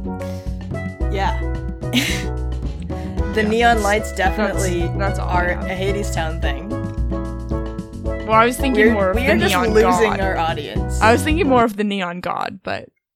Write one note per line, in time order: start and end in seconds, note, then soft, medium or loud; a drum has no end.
0.00 0.19 C#5 medium
0.00 high conga medium
0.05 0.35 F#2 medium
0.05 0.45 C#4 medium
0.05 0.45 F#4 medium
0.05 0.46 A#4 medium
0.20 0.75 C#5 medium
0.20 closed hi-hat medium
0.34 closed hi-hat medium
0.46 0.88 F#2 medium
0.46 kick medium
0.46 closed hi-hat medium
0.61 cross-stick medium
0.71 0.90 C#4 medium
0.71 0.90 F#4 medium
0.71 0.90 G#4 medium
0.71 1.01 E5 medium
0.71 closed hi-hat medium
0.71 low conga medium
0.86 closed hi-hat medium
0.86 high conga medium
1.00 1.63 B1 loud
1.00 1.24 E4 medium
1.00 1.25 F#4 medium
1.00 1.25 B4 medium
1.00 1.14 D#5 medium
1.00 kick loud
1.00 closed hi-hat medium
1.15 cross-stick medium
1.26 1.84 E5 medium
1.26 closed hi-hat medium
1.26 high conga medium
1.41 1.65 E4 medium
1.41 1.66 F#4 medium
1.41 1.66 B4 medium
1.41 closed hi-hat medium
1.55 kick medium
1.55 cross-stick medium
1.55 closed hi-hat medium
1.68 high conga medium
1.81 2.02 B1 medium
1.81 2.06 E4 medium
1.81 2.07 F#4 medium
1.81 2.07 B4 medium
1.81 2.87 D#5 medium
1.81 closed hi-hat medium
1.81 low conga medium
1.97 cross-stick medium
1.97 closed hi-hat medium
2.08 2.21 B1 medium
2.08 2.20 D#4 medium
2.08 2.21 F#4 medium
2.08 2.21 B4 medium
2.08 kick loud
2.08 closed hi-hat medium
2.08 high conga medium
2.23 2.54 B1 medium
2.23 2.63 D#4 medium
2.23 2.63 F#4 medium
2.23 2.63 A4 medium
2.23 high conga medium
2.37 closed hi-hat medium
2.52 cross-stick medium
2.52 closed hi-hat medium
2.62 3.05 D#2 medium
2.62 kick medium
2.62 snare medium
2.62 low conga medium
2.80 high tom medium
2.90 3.07 D#4 medium
2.90 3.07 F#4 medium
2.90 3.07 C#5 medium
2.90 mid tom medium
2.90 low conga medium
3.04 floor tom medium
3.04 high conga medium
3.17 3.50 E2 loud
3.17 3.50 E4 medium
3.17 3.51 G#4 medium
3.17 3.51 B4 loud
3.17 kick loud
3.17 crash loud
3.17 low conga medium
3.33 cross-stick medium
3.44 closed hi-hat medium
3.44 high conga medium
3.60 4.31 C#2 medium
3.60 closed hi-hat medium
3.72 4.05 E4 medium
3.72 4.05 G#4 medium
3.72 3.97 B4 medium
3.72 4.05 B4 medium
3.72 3.98 E5 medium
3.72 kick medium
3.72 closed hi-hat medium
3.87 cross-stick medium
3.98 4.24 C#5 medium
3.98 4.27 E5 medium
3.98 closed hi-hat medium
3.98 low conga medium
4.13 closed hi-hat medium
4.24 4.42 E4 medium
4.24 4.42 G#4 medium
4.24 4.43 B4 medium
4.24 4.52 E5 medium
4.24 4.51 G#5 loud
4.24 kick loud
4.24 cross-stick medium
4.24 closed hi-hat medium
4.53 4.74 B1 medium
4.53 4.77 E4 medium
4.53 4.78 G#4 medium
4.53 4.78 B4 medium
4.53 4.80 C#5 medium
4.53 4.81 E5 medium
4.53 closed hi-hat medium
4.67 closed hi-hat medium
4.67 high conga medium
4.79 5.34 B1 medium
4.79 5.06 B4 medium
4.79 5.05 F#5 medium
4.79 kick medium
4.79 closed hi-hat medium
4.94 5.18 E4 medium
4.94 5.19 G#4 medium
4.94 5.20 B4 medium
4.94 high conga medium
5.06 5.58 C#5 medium
5.06 5.63 F#5 loud
5.06 closed hi-hat medium
5.06 low conga medium
5.21 closed hi-hat medium
5.33 5.66 C#2 loud
5.33 5.66 E4 medium
5.33 5.67 G#4 medium
5.33 5.67 C#5 medium
5.33 kick loud
5.33 closed hi-hat medium
5.33 low conga medium
5.48 cross-stick medium
5.61 5.88 C#5 medium
5.61 5.86 E5 medium
5.61 closed hi-hat medium
5.61 high conga medium
5.75 6.47 B1 medium
5.75 closed hi-hat medium
5.87 6.21 E4 medium
5.87 6.21 G#4 medium
5.87 6.22 C#5 medium
5.87 5.97 C#5 soft
5.87 5.94 E5 medium
5.87 kick loud
5.87 closed hi-hat medium
5.95 6.03 E5 soft
6.02 6.10 E5 medium
6.02 cross-stick medium
6.11 6.18 E5 medium
6.11 closed hi-hat medium
6.16 6.26 E5 medium
6.16 low conga medium
6.27 6.34 E5 soft
6.27 closed hi-hat medium
6.42 6.60 E4 medium
6.42 6.61 G#4 medium
6.42 6.61 C#5 medium
6.42 kick loud
6.42 cross-stick medium
6.42 closed hi-hat medium
6.70 6.90 G#1 medium
6.70 6.95 E4 medium
6.70 6.95 G#4 medium
6.70 6.95 C#5 loud
6.70 closed hi-hat medium
6.84 closed hi-hat medium
6.84 high conga medium
6.97 7.52 A#1 medium
6.97 kick medium
6.97 closed hi-hat medium
7.10 7.35 E4 medium
7.10 7.36 G#4 medium
7.10 7.36 C#5 loud
7.10 cross-stick medium
7.10 high conga medium
7.25 closed hi-hat medium
7.39 closed hi-hat medium
7.51 7.83 A1 loud
7.51 7.84 E4 medium
7.51 7.84 A4 medium
7.51 7.84 C#5 loud
7.51 kick loud
7.51 closed hi-hat medium
7.51 low conga medium
7.66 cross-stick medium
7.78 closed hi-hat medium
7.78 high conga medium
7.93 8.64 F#1 medium
7.93 closed hi-hat medium
8.04 8.38 E4 medium
8.04 8.38 A4 medium
8.04 8.38 C#5 medium
8.04 8.31 C#5 medium
8.04 kick medium
8.04 closed hi-hat medium
8.10 8.33 E5 medium
8.20 cross-stick medium
8.32 8.59 C#5 medium
8.32 closed hi-hat medium
8.32 low conga medium
8.36 8.61 E5 medium
8.47 closed hi-hat medium
8.59 8.76 E4 medium
8.59 8.76 A4 medium
8.59 8.77 C#5 medium
8.59 8.86 E5 medium
8.59 kick loud
8.59 cross-stick medium
8.59 closed hi-hat medium
8.63 8.89 G#5 loud
8.85 9.07 E2 medium
8.85 9.10 E4 medium
8.85 9.11 A4 medium
8.85 9.11 C#5 medium
8.85 closed hi-hat medium
8.90 9.01 C#5 medium
8.90 9.01 E5 loud
9.01 closed hi-hat medium
9.01 high conga medium
9.13 9.67 E2 medium
9.13 9.28 C#5 medium
9.13 9.28 F#5 loud
9.13 kick medium
9.13 closed hi-hat medium
9.27 9.52 E4 medium
9.27 9.53 A4 medium
9.27 9.53 B4 medium
9.27 high conga medium
9.40 9.49 D#5 medium
9.40 9.49 F#5 loud
9.40 closed hi-hat medium
9.40 low conga medium
9.51 9.54 F#5 medium
9.55 9.62 F#5 medium
9.55 closed hi-hat medium
9.66 9.99 B1 loud
9.66 10.00 E4 medium
9.66 10.01 F#4 medium
9.66 10.01 B4 medium
9.66 9.71 F#5 medium
9.66 kick loud
9.66 closed hi-hat medium
9.66 low conga medium
9.72 9.79 F#5 medium
9.81 9.87 F#5 medium
9.81 cross-stick medium
9.94 10.20 C#5 medium
9.94 10.20 E5 medium
9.94 closed hi-hat medium
9.94 high conga medium
10.09 10.60 A1 medium
10.09 closed hi-hat medium
10.22 10.55 E4 medium
10.22 10.56 F#4 medium
10.22 10.73 B4 soft
10.22 10.56 B4 medium
10.22 10.72 E5 medium
10.22 kick medium
10.22 closed hi-hat medium
10.36 cross-stick medium
10.48 closed hi-hat medium
10.48 low conga medium
10.63 closed hi-hat medium
10.75 10.97 B1 loud
10.75 10.93 D#4 medium
10.75 10.93 F#4 medium
10.75 10.94 B4 medium
10.75 kick loud
10.75 cross-stick medium
10.75 closed hi-hat medium
10.75 high conga medium
10.75 low conga medium
11.03 11.23 F#2 medium
11.03 11.27 D#4 medium
11.03 11.28 F#4 medium
11.03 11.28 B4 medium
11.03 closed hi-hat medium
11.17 closed hi-hat medium
11.17 high conga medium
11.29 11.55 G#2 medium
11.29 kick medium
11.29 closed hi-hat medium
11.29 high conga medium
11.44 11.64 D#4 medium
11.44 11.64 F#4 medium
11.44 11.64 B4 medium
11.44 cross-stick medium
11.44 high conga medium
11.56 11.64 F#2 medium
11.56 snare medium
11.56 low conga medium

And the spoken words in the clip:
Yeah. the Yeah, neon that's- lights definitely That's all. Are a Hadestown thing. Well, I was thinking We're, more of we the are just neon losing god. our audience. I was thinking more of the neon god, but